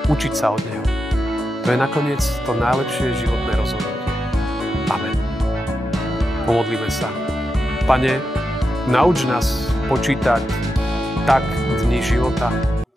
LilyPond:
<<
  \new Staff \with { instrumentName = "Alto saxophone" } { \time 4/4 \key a \major \tempo 4 = 112 e'4 r8 fis'8 e'4 cis'4 | d'4 fis'4 fis'4 b4 | cis'8 fis'4 e'4 r8 e'4 | fis'4 d'4 fis'4 d'4 |
e'4 cis'8 a2 r8 | cis'4 a'4 e'4. r8 | }
  \new Staff \with { instrumentName = "Grand piano" } { \time 4/4 \key a \major <a cis' e' cis''>16 r16 <a cis' e' cis''>8 r16 <a cis' e' cis''>8 r16 <a cis' e' cis''>16 r16 <a cis' e' cis''>16 r16 <a cis' e' cis''>8. r16 | <b d' fis' cis''>16 r16 <b d' fis' cis''>8 r16 <b d' fis' cis''>8 r16 <b d' fis' cis''>16 r16 <b d' fis' cis''>16 r16 <b d' fis' cis''>8. r16 | <a cis' e' cis''>16 r16 <a cis' e' cis''>8 r16 <a cis' e' cis''>8 r16 <a cis' e' cis''>16 r16 <a cis' e' cis''>16 r16 <a cis' e' cis''>8 <a d' fis' d''>8~ | <a d' fis' d''>16 r16 <a d' fis' d''>8 r16 <a d' fis' e''>8 r16 <a d' fis' d''>16 r16 <a d' fis' cis''>16 r16 <a d' fis' d''>8. r16 |
<a cis' e' cis''>16 r16 <a cis' e' cis''>8 r16 <a cis' e' cis''>8 r16 <a cis' e' cis''>16 r16 <a cis' e' cis''>16 r16 <a cis' e' cis''>8. r16 | <a e' fis' cis''>8 r16 <a e' fis' cis''>8. r16 <a e' fis' cis''>8 r16 <a e' fis' cis''>8 r16 <a e' fis' cis''>8 r16 | }
  \new Staff \with { instrumentName = "Grand piano" } { \clef bass \time 4/4 \key a \major a,4. r2 r8 | b,4. r2 r8 | a,4. r2 d8~ | d4 r2. |
a,4. r2 r8 | a,4. r2 r8 | }
  \new Staff \with { instrumentName = "Horn section" } { \time 4/4 \key a \major r2 r16 <a cis' e' a'>16 r8 <a cis' e' a'>16 r16 <a cis' e' a'>8 | r2 r16 <fis d' fis'>16 r8 <fis d' fis'>16 r16 <fis d' fis'>8 | r2 r16 <a cis' e' a'>16 r8 <a cis' e' a'>16 r16 <a d' fis' a'>8~ | <a d' fis' a'>16 r2 <a d' fis' a'>16 r8 <a d' fis' a'>16 r16 <a d' fis' a'>8 |
r2 r16 <a cis' e' a'>16 r8 <a cis' e' a'>16 r16 <a cis' e' a'>8 | r1 | }
  \new Staff \with { instrumentName = "Analog synth pad" } { \time 4/4 \key a \major r1 | r1 | r1 | r1 |
r1 | <e a fis'>1 | }
  \new Staff \with { instrumentName = "Slap bass" } { \clef bass \time 4/4 \key a \major r1 | b,,16 r8 cis,16 r8 b,,8 cis,8 b,,8 r8 gis,,8 | a,,16 r8 cis,16 r8 cis,8 a,,8 b,,8 a,,8 d,8~ | d,16 r8 cis,16 r8 d,8 cis,8 d,8 r8 gis,,8 |
a,,16 r8 a,,16 r8 cis,8 cis,8 a,,8 b,,8 gis,,8 | a,,8 r16 a,,16 fis,,8 cis,8 b,,8 cis,8 a,,8 gis,,8 | }
  \new DrumStaff \with { instrumentName = "Drums" } \drummode { \time 4/4 <hh bd>8 hh8 <hh sn>16 hh16 <hh bd>8 <hh bd>8 hh8 <hh sn>8 hh8 | <hh bd>8 hh8 <hh sn>8 hh8 <hh bd>8 <hh bd>8 <hh sn>8 hh8 | <hh bd>16 hh16 hh8 <hh sn>8 <hh bd>8 <hh bd>8 hh8 <hh sn>8 <hh bd>8 | hh8 hh8 <hh sn>16 hh16 hh8 <hh bd>8 <hh bd>8 <hh sn>8 hh8 |
<hh bd>16 hh16 hh8 <hh sn>8 <hh bd>8 <bd sn>8 sn8 sn16 sn16 sn16 sn16 | <cymc bd>16 hh16 hh16 hh16 sn16 hh16 hh16 hh16 <hh bd>16 hh16 <hh bd>16 hh16 sn16 hh16 <hh bd>16 hh16 | }
>>